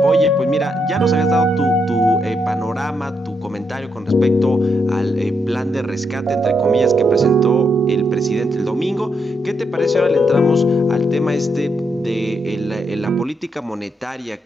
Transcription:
Already playing: tine electric piano C#3 F3 F#3 A#3, soft synth lead C#5
0.61 soft synth lead F#5
0.96 tine electric piano G#2 F#3 B3
1.01 tine electric piano A#4
4.08 tine electric piano G#2 G#3 B3 C#4 F#4
4.13 tine electric piano A#4
6.27 tine electric piano C#5 F5
6.45 tine electric piano B4 D#5
6.65 tine electric piano G#4 B4
6.83 tine electric piano F#4 A#4
7.04 tine electric piano F4 G#4
7.20 tine electric piano C#3 G#3 B3
7.25 tine electric piano F#4
9.77 tine electric piano G#4 B4
9.95 tine electric piano A#4 C#5
10.16 tine electric piano G#4 B4
10.32 tine electric piano C#3 F#3 A#3
10.37 tine electric piano F4
13.06 tine electric piano C#3 F#3 A#3 F4

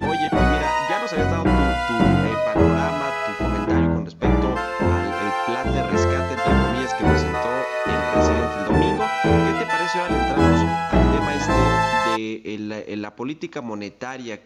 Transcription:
0.06 violin section G5, bandoneon G5
0.32 upright piano B1 B2 D#3 F#3 B3 F#4, double bass B1, bandoneon B4 D#5 F#5, violin section F#5
0.61 violin section A#5, bandoneon A#5
0.89 bandoneon G#5, violin section G#5
1.16 upright piano F#1 F#2 D#3 F#3 B3 F#4, double bass F#1, violin section F#5, bandoneon F#5
1.45 double bass B1, upright piano B1 B2 D#3 F#3 B3 F#4, bandoneon B4 F5, violin section F5
1.99 upright piano F#1 F#2 D#3 F#3 B3 F#4, double bass F#1
2.28 violin section D#5, bandoneon D#5
2.55 upright piano E2 E3 G#3 B3 G#4, double bass E2, bandoneon G#4 B4 E5, violin section E5
3.40 double bass B1, upright piano B1 B2 E3 G#3 B3 G#4
3.67 double bass E2, upright piano E2 E3 G#3 B3 G#4
4.23 double bass B1, upright piano B1 B2 E3 G#3 B3 G#4, violin section D5, bandoneon D5
4.51 bandoneon A4 C5, violin section C5
4.56 bandoneon F4
4.80 double bass F2, upright piano F2 F3 A3 C4 A4
5.08 bandoneon C5 G5, violin section G5
5.64 double bass C2, upright piano C2 C3 F3 A3 C4 A4, violin section F5, bandoneon F5
5.91 upright piano F2 F3 A3 C4 A4, double bass F2, bandoneon A4 C5 E5, violin section E5
6.36 bandoneon A4 C5 F5, violin section F5
6.46 upright piano C2 C3 F3 A3 C4 A4, double bass C2
6.77 violin section G5, bandoneon G5
7.02 upright piano D#2 D#3 A3 B3 F#4, double bass D#2, bandoneon B4 F#5, violin section F#5
7.06 bandoneon A4
7.31 bandoneon F#4 A4 D#5, violin section D#5
7.86 upright piano D#2 D#3 A3 B3 F#4, double bass D#2
8.14 double bass D#2, upright piano D#2 D#3 A3 B3 F#4
8.69 double bass D#2, upright piano D#2 D#3 A3 B3 F#4, violin section A5, bandoneon A5
8.99 bandoneon B4 E5 G5, violin section G5
9.24 upright piano E2 E3 A3 B3 A4, double bass E2
9.54 violin section F5, bandoneon F5
9.67 bandoneon E5 A5, violin section A5
10.08 double bass B1, upright piano B1 B2 E3 A3 B3 A4, violin section G5, bandoneon G5
10.36 upright piano E2 E3 G#3 B3 G#4, double bass E2, bandoneon B4 E5 G#5, violin section G#5
10.51 violin section A5, bandoneon A5
10.65 violin section G#5, bandoneon G#5
10.92 upright piano B1 B2 E3 G#3 B3 G#4, double bass B1, violin section E5, bandoneon E5
11.19 double bass G1, violin section G#5, bandoneon G#5
11.28 upright piano F#1
11.35 upright piano G1
11.41 upright piano G#1
11.47 double bass A1, upright piano A1 A2 E3 A3 C4 G4, bandoneon C5 E5 A5, violin section A5

